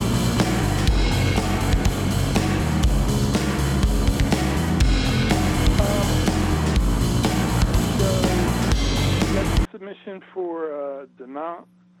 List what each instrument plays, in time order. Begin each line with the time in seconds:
Already playing: fingered electric bass A#1
0.13 fingered electric bass A#1, open hi-hat
0.36 fingered electric bass A#1, snare, open hi-hat
0.61 fingered electric bass G1, open hi-hat
0.77 snare
0.87 fingered electric bass F#1, kick, crash
1.10 fingered electric bass F#1, open hi-hat
1.35 fingered electric bass F#1, snare, open hi-hat
1.60 fingered electric bass F#1, open hi-hat
1.73 kick
1.85 fingered electric bass F#1, kick, open hi-hat
2.10 fingered electric bass F#1, open hi-hat
2.35 fingered electric bass F#1, snare, open hi-hat
2.59 fingered electric bass D#2, open hi-hat
2.83 fingered electric bass C#2, kick, open hi-hat
3.08 fingered electric bass C#2, open hi-hat
3.33 fingered electric bass C#2, snare, open hi-hat
3.57 fingered electric bass C#2, open hi-hat
3.83 fingered electric bass C#2, kick, open hi-hat
4.07 fingered electric bass C#2, kick, open hi-hat
4.20 kick
4.31 fingered electric bass C#2, snare, open hi-hat
4.55 fingered electric bass E2, open hi-hat
4.80 fingered electric bass F1, kick, crash
5.05 fingered electric bass F1, open hi-hat
5.30 fingered electric bass F1, snare, open hi-hat
5.54 fingered electric bass F1, open hi-hat
5.67 kick
5.78 fingered electric bass F1, kick, open hi-hat
6.03 fingered electric bass F1, open hi-hat
6.26 fingered electric bass F1, snare, open hi-hat
6.51 fingered electric bass D#2, open hi-hat
6.65 snare
6.76 fingered electric bass A#1, kick, open hi-hat
7.00 fingered electric bass A#1, open hi-hat
7.23 fingered electric bass A#1, snare, open hi-hat
7.49 fingered electric bass A#1, open hi-hat
7.62 kick
7.74 fingered electric bass A#1, kick, open hi-hat
7.98 fingered electric bass A#1, open hi-hat
8.23 fingered electric bass A#1, snare, open hi-hat
8.47 fingered electric bass A#1, open hi-hat
8.61 snare
8.72 fingered electric bass F#1, kick, crash
8.96 fingered electric bass F#1, open hi-hat
9.20 fingered electric bass F#1, snare, open hi-hat
9.45 fingered electric bass F#1, open hi-hat
9.57 kick